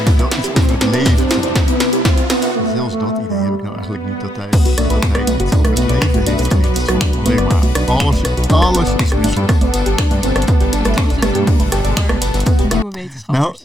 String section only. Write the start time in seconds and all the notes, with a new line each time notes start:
Already playing: E3 B3 E4
0.56 C3 G3 D4
4.53 B3 F#4 B4
8.50 G3 D4 A4
12.46 E3 B3 F#4